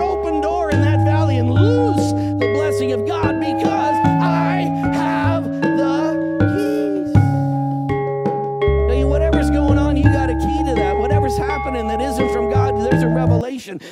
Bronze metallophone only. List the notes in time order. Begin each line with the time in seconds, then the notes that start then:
Already playing: G#4
0.72 E4
1.56 D4
2.42 G#4
3.24 E4
4.04 C#4
4.84 C#4
5.62 E4
6.40 D4
7.16 C#4
7.89 G#4
8.62 G#4
9.33 D4
10.06 E4
10.76 G#4
11.50 A4
12.20 G#4
12.91 E4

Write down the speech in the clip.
open door in that valley and loose the blessing of God because I have the keys. Tell you, whatever's going on, you got a key to that. Whatever's happening that isn't from God, there's a revelation.